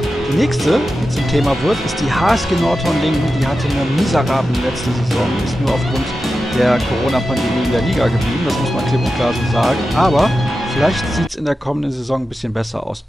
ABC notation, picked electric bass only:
X:1
M:4/4
L:1/8
Q:1/4=106
K:Emix
V:1 name="Picked electric bass" clef=bass
E,,, E,,, E,,,2 G,,,2 A,,, A,,, | E,,,2 E,,, E,,, E,,,2 E,,, E,,, | E,,, E,,, E,,,2 C,,2 D,, ^D,, | E,,,2 E,,, E,,, E,,,2 E,,, E,,, |
E,,, E,,, E,,,2 G,,,2 A,,, ^D,, |]